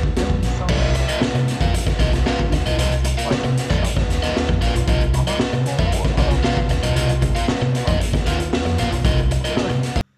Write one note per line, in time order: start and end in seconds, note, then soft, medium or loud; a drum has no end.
0.00 0.12 D#2 medium
0.00 kick medium
0.16 snare loud
0.16 closed hi-hat medium
0.30 0.41 F2 medium
0.30 kick medium
0.42 0.56 A#1 medium
0.42 snare soft
0.42 closed hi-hat medium
0.56 0.67 B1 medium
0.69 1.01 C2 medium
0.69 0.89 F4 medium
0.69 0.89 A#4 loud
0.69 0.89 D#5 loud
0.69 kick loud
0.69 crash loud
0.95 muted overdriven electric guitar stroke soft
0.95 closed hi-hat medium
1.08 1.19 F4 soft
1.08 1.19 A#4 medium
1.08 1.18 D#5 medium
1.08 closed hi-hat medium
1.21 muted fingered electric bass stroke medium
1.21 muted overdriven electric guitar stroke soft
1.21 snare loud
1.34 1.45 C3 medium
1.34 muted overdriven electric guitar stroke soft
1.34 closed hi-hat soft
1.48 snare soft
1.48 closed hi-hat medium
1.61 1.72 F2 medium
1.61 1.73 F4 medium
1.61 1.73 A#4 medium
1.61 1.74 F5 medium
1.61 kick medium
1.61 closed hi-hat soft
1.74 muted overdriven electric guitar stroke medium
1.74 closed hi-hat loud
1.87 muted overdriven electric guitar stroke medium
1.87 kick medium
1.87 snare soft
1.87 closed hi-hat soft
1.99 2.21 C2 medium
1.99 2.12 F4 medium
1.99 2.13 A#4 medium
1.99 2.12 D#5 medium
1.99 kick medium
1.99 snare soft
1.99 closed hi-hat medium
2.13 muted overdriven electric guitar stroke medium
2.13 snare soft
2.13 closed hi-hat medium
2.26 2.39 F4 loud
2.26 2.39 A#4 loud
2.26 2.39 F5 loud
2.26 snare loud
2.39 kick medium
2.52 2.63 D#2 medium
2.52 muted overdriven electric guitar stroke soft
2.52 snare soft
2.52 closed hi-hat medium
2.66 2.79 B1 medium
2.66 2.76 F4 medium
2.66 2.76 A#4 medium
2.66 2.76 D#5 medium
2.66 closed hi-hat medium
2.78 3.11 C2 loud
2.78 2.91 F4 loud
2.78 2.92 A#4 medium
2.78 2.92 D#5 loud
2.78 closed hi-hat medium
2.91 closed hi-hat soft
3.04 muted overdriven electric guitar stroke soft
3.04 closed hi-hat medium
3.17 3.28 F4 soft
3.17 3.28 A#4 medium
3.17 3.28 F5 medium
3.17 closed hi-hat medium
3.31 muted overdriven electric guitar stroke soft
3.31 muted fingered electric bass stroke soft
3.31 snare loud
3.44 3.55 C3 loud
3.44 muted overdriven electric guitar stroke medium
3.44 closed hi-hat soft
3.57 snare soft
3.57 closed hi-hat medium
3.70 3.81 F2 medium
3.70 3.82 F4 medium
3.70 3.82 A#4 medium
3.70 3.83 D#5 medium
3.70 kick loud
3.70 closed hi-hat soft
3.83 muted overdriven electric guitar stroke medium
3.83 closed hi-hat loud
3.97 muted overdriven electric guitar stroke soft
3.97 kick medium
3.97 snare soft
4.09 4.31 D#2 medium
4.09 snare soft
4.09 closed hi-hat medium
4.23 4.36 F4 medium
4.23 4.36 A#4 medium
4.23 4.35 D#5 loud
4.23 snare soft
4.23 closed hi-hat medium
4.36 snare loud
4.49 4.60 F2 medium
4.49 muted overdriven electric guitar stroke medium
4.49 kick loud
4.61 4.72 A#1 medium
4.61 4.74 F4 loud
4.61 4.74 A#4 loud
4.61 4.75 F5 medium
4.61 snare soft
4.61 closed hi-hat medium
4.75 4.86 B1 medium
4.75 muted overdriven electric guitar stroke soft
4.75 closed hi-hat medium
4.88 5.20 C2 loud
4.88 5.00 F4 medium
4.88 5.01 A#4 loud
4.88 5.01 D#5 loud
4.88 kick loud
4.88 closed hi-hat medium
5.00 closed hi-hat soft
5.14 muted overdriven electric guitar stroke soft
5.14 closed hi-hat medium
5.27 5.37 F4 medium
5.27 5.37 A#4 medium
5.27 5.37 D#5 medium
5.27 closed hi-hat medium
5.39 muted fingered electric bass stroke medium
5.39 muted overdriven electric guitar stroke soft
5.39 snare loud
5.52 5.64 C3 loud
5.52 muted overdriven electric guitar stroke soft
5.52 closed hi-hat soft
5.66 snare soft
5.66 closed hi-hat medium
5.79 5.90 F2 medium
5.79 5.92 F4 medium
5.79 5.92 A#4 medium
5.79 5.93 F5 medium
5.79 kick loud
5.79 closed hi-hat soft
5.92 muted overdriven electric guitar stroke medium
5.92 closed hi-hat loud
6.05 muted overdriven electric guitar stroke soft
6.05 kick medium
6.05 snare soft
6.05 closed hi-hat soft
6.17 6.39 C2 medium
6.17 6.31 F4 medium
6.17 6.31 A#4 medium
6.17 6.30 D#5 medium
6.17 kick loud
6.17 snare soft
6.17 closed hi-hat medium
6.30 muted overdriven electric guitar stroke soft
6.30 snare soft
6.30 closed hi-hat medium
6.43 6.56 F4 loud
6.43 6.57 A#4 loud
6.43 6.57 F5 loud
6.43 snare loud
6.57 kick loud
6.57 closed hi-hat soft
6.69 6.81 D#2 medium
6.69 muted overdriven electric guitar stroke soft
6.69 snare soft
6.69 closed hi-hat medium
6.83 6.96 B1 loud
6.83 6.94 F4 medium
6.83 6.93 A#4 medium
6.83 6.93 D#5 medium
6.83 closed hi-hat medium
6.96 7.28 C2 loud
6.96 7.09 F4 medium
6.96 7.09 A#4 loud
6.96 7.09 D#5 loud
6.96 closed hi-hat medium
7.09 closed hi-hat soft
7.22 muted overdriven electric guitar stroke medium
7.22 kick medium
7.22 closed hi-hat medium
7.35 7.46 F4 medium
7.35 7.45 A#4 medium
7.35 7.45 F5 medium
7.35 closed hi-hat medium
7.48 muted overdriven electric guitar stroke soft
7.48 muted fingered electric bass stroke soft
7.48 snare loud
7.61 7.72 C3 loud
7.61 muted overdriven electric guitar stroke soft
7.75 snare soft
7.75 closed hi-hat medium
7.87 7.98 F2 loud
7.87 7.98 F4 medium
7.87 7.99 A#4 medium
7.87 7.99 D#5 medium
7.87 kick loud
7.87 closed hi-hat medium
8.00 muted overdriven electric guitar stroke medium
8.00 closed hi-hat loud
8.13 muted overdriven electric guitar stroke medium
8.13 kick medium
8.13 snare soft
8.13 closed hi-hat soft
8.26 8.48 D#2 loud
8.26 8.39 F4 medium
8.26 8.39 A#4 medium
8.26 8.39 F5 medium
8.26 snare soft
8.26 closed hi-hat medium
8.40 muted overdriven electric guitar stroke medium
8.40 closed hi-hat soft
8.53 snare loud
8.65 8.76 F2 medium
8.65 muted overdriven electric guitar stroke soft
8.65 snare soft
8.65 closed hi-hat soft
8.78 8.90 A#1 medium
8.78 8.91 F4 medium
8.78 8.92 A#4 medium
8.78 8.92 F5 medium
8.78 snare soft
8.78 closed hi-hat medium
8.92 9.02 B1 loud
8.92 muted overdriven electric guitar stroke soft
8.92 closed hi-hat medium
9.05 9.37 C2 loud
9.05 9.18 F4 loud
9.05 9.18 A#4 loud
9.05 9.18 D#5 loud
9.05 kick loud
9.05 closed hi-hat medium
9.18 closed hi-hat soft
9.31 muted overdriven electric guitar stroke medium
9.31 closed hi-hat medium
9.44 9.55 F4 medium
9.44 9.54 A#4 medium
9.44 9.54 D#5 medium
9.44 closed hi-hat medium
9.57 muted fingered electric bass stroke soft
9.57 muted overdriven electric guitar stroke soft
9.57 snare loud
9.70 9.81 C3 loud
9.70 muted overdriven electric guitar stroke soft
9.70 closed hi-hat soft
9.83 snare soft
9.83 closed hi-hat medium
9.96 10.01 F2 medium
9.96 10.01 F4 medium
9.96 10.01 A#4 medium
9.96 10.01 F5 medium
9.96 kick loud
9.96 closed hi-hat medium